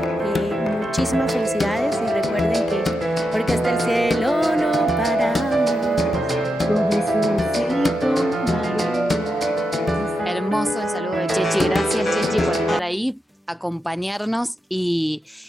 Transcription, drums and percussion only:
0.03 high bongo medium
0.03 high conga soft
0.19 high bongo soft
0.19 high conga soft
0.35 high bongo medium
0.35 high conga medium
0.51 high conga soft
0.66 high bongo medium
0.66 high conga soft
0.82 high bongo soft
0.82 high conga soft
0.98 high bongo medium
0.98 low bongo medium
0.98 high conga medium
1.13 high bongo soft
1.13 high conga medium
1.29 high bongo medium
1.29 high conga soft
1.29 maracas medium
1.45 high conga soft
1.45 maracas soft
1.60 high bongo soft
1.60 high conga loud
1.60 maracas medium
1.76 maracas soft
1.92 high bongo medium
1.92 high conga soft
1.92 maracas medium
2.07 high conga soft
2.07 maracas soft
2.23 high bongo medium
2.23 low bongo medium
2.23 high conga soft
2.23 maracas medium
2.39 high conga medium
2.39 maracas soft
2.54 high bongo medium
2.54 high conga soft
2.54 maracas medium
2.70 high bongo soft
2.70 high conga soft
2.70 maracas soft
2.85 high bongo medium
2.85 high conga loud
2.85 maracas medium
3.01 high conga soft
3.01 maracas soft
3.17 high bongo medium
3.17 high conga soft
3.17 maracas medium
3.32 high bongo soft
3.32 high conga soft
3.32 maracas soft
3.48 high bongo medium
3.48 low bongo medium
3.48 high conga medium
3.48 maracas medium
3.64 high bongo soft
3.64 maracas soft
3.79 high bongo medium
3.79 high conga soft
3.79 maracas medium
3.95 high conga soft
3.95 maracas soft
4.11 high bongo medium
4.11 high conga medium
4.11 maracas medium
4.27 maracas soft
4.42 high bongo medium
4.42 high conga soft
4.42 maracas medium
4.57 high conga soft
4.57 maracas soft
4.73 high bongo medium
4.73 low bongo medium
4.73 high conga soft
4.73 maracas medium
4.88 high conga medium
4.88 maracas soft
5.04 high bongo medium
5.04 high conga soft
5.04 maracas medium
5.20 high bongo soft
5.20 high conga soft
5.20 maracas soft
5.35 high bongo medium
5.35 high conga medium
5.35 maracas medium
5.51 high conga soft
5.51 maracas soft
5.67 high bongo medium
5.67 high conga soft
5.67 maracas medium
5.83 high bongo soft
5.83 high conga soft
5.83 maracas soft
5.98 high bongo medium
5.98 low bongo medium
5.98 high conga medium
5.98 maracas medium
6.13 high bongo soft
6.13 high conga medium
6.13 maracas soft
6.29 high bongo medium
6.29 high conga soft
6.29 maracas medium
6.45 high conga soft
6.45 maracas soft
6.60 high bongo medium
6.60 high conga medium
6.60 maracas medium
6.76 maracas soft
6.91 high bongo medium
6.91 high conga soft
6.91 maracas medium
7.07 high conga soft
7.07 maracas soft
7.23 high bongo medium
7.23 low bongo medium
7.23 high conga soft
7.23 maracas medium
7.38 high conga medium
7.38 maracas soft
7.54 high bongo medium
7.54 high conga soft
7.54 maracas medium
7.70 high bongo soft
7.70 high conga soft
7.70 maracas soft
7.85 high bongo medium
7.85 high conga medium
7.85 maracas medium
8.01 high conga soft
8.01 maracas soft
8.16 high bongo medium
8.16 high conga soft
8.16 maracas medium
8.32 high bongo soft
8.32 high conga soft
8.32 maracas soft
8.47 high bongo medium
8.47 low bongo medium
8.47 high conga medium
8.47 maracas medium
8.63 high bongo soft
8.63 maracas soft
8.79 high bongo medium
8.79 high conga soft
8.79 maracas medium
8.94 high conga soft
8.94 maracas soft
9.10 high bongo medium
9.10 high conga loud
9.10 maracas medium
9.26 maracas soft
9.41 high bongo medium
9.41 high conga soft
9.41 maracas medium
9.57 high conga soft
9.57 maracas soft
9.72 high bongo medium
9.72 low bongo medium
9.72 high conga soft
9.72 maracas medium
9.87 high conga medium
9.87 maracas soft
11.29 high bongo medium
11.29 high conga soft
11.29 maracas medium
11.45 high bongo soft
11.45 high conga soft
11.60 high bongo medium
11.60 high conga loud
11.60 maracas medium
11.75 high conga loud
11.75 maracas soft
11.91 high bongo medium
11.91 high conga soft
11.91 maracas medium
12.07 high bongo soft
12.07 high conga soft
12.22 high bongo medium
12.22 low bongo medium
12.22 high conga soft
12.22 maracas medium
12.38 high bongo soft
12.38 high conga medium
12.38 maracas soft
12.53 high bongo medium
12.53 high conga soft
12.53 maracas medium
12.69 high bongo soft
12.69 high conga soft

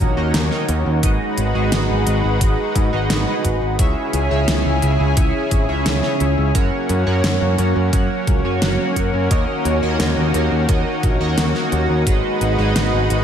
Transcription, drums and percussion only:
0.00 kick loud
0.00 closed hi-hat medium
0.34 snare loud
0.34 closed hi-hat loud
0.51 snare soft
0.69 closed hi-hat medium
1.03 kick loud
1.03 closed hi-hat loud
1.38 closed hi-hat medium
1.72 snare loud
1.72 closed hi-hat loud
2.07 closed hi-hat medium
2.41 kick loud
2.41 closed hi-hat loud
2.76 kick loud
2.76 closed hi-hat medium
3.10 snare loud
3.10 closed hi-hat medium
3.45 kick medium
3.45 closed hi-hat medium
3.79 kick loud
3.79 closed hi-hat loud
4.13 closed hi-hat medium
4.48 snare loud
4.48 closed hi-hat medium
4.82 closed hi-hat medium
5.17 kick loud
5.17 closed hi-hat loud
5.51 kick loud
5.51 closed hi-hat medium
5.86 snare loud
5.86 closed hi-hat medium
6.03 snare soft
6.20 closed hi-hat medium
6.55 kick loud
6.55 closed hi-hat medium
6.89 closed hi-hat medium
7.24 snare loud
7.24 closed hi-hat medium
7.58 closed hi-hat medium
7.93 kick loud
7.93 closed hi-hat medium
8.27 kick loud
8.27 closed hi-hat medium
8.62 snare loud
8.62 closed hi-hat medium
8.96 kick medium
8.96 closed hi-hat medium
9.31 kick loud
9.31 closed hi-hat medium
9.65 closed hi-hat medium
10.00 snare loud
10.00 closed hi-hat medium
10.34 closed hi-hat medium
10.69 kick loud
10.69 closed hi-hat medium
11.03 kick loud
11.03 closed hi-hat medium
11.38 snare loud
11.38 closed hi-hat medium
11.55 snare soft
11.72 closed hi-hat medium
12.07 kick loud
12.07 closed hi-hat medium
12.41 closed hi-hat medium
12.76 snare loud
12.76 closed hi-hat medium
13.10 closed hi-hat medium

